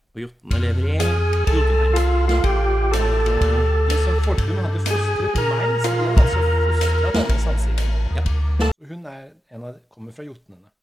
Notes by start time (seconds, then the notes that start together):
0.51 F2, kick, ride
0.99 G#4, hi-hat pedal, ride
1.33 ride
1.47 C2 A4, kick, ride
1.94 F4, hi-hat pedal, ride
2.28 F4, snare, ride
2.44 A1 G4, kick, ride
2.91 A4, hi-hat pedal, ride
3.26 ride
3.41 D2, kick, ride
3.90 hi-hat pedal, ride
4.23 ride
4.38 G2, kick, ride
4.86 hi-hat pedal, ride
4.90 G#4
5.20 G2
5.35 A#2 A#4, kick, ride
5.84 F4, hi-hat pedal, ride
6.17 A#4, kick, ride
6.32 E2
6.81 hi-hat pedal, ride
7.14 E2, snare, ride
7.29 A1, kick, ride
7.78 hi-hat pedal, ride
8.11 D#2
8.26 D2, kick, ride
8.59 A4, snare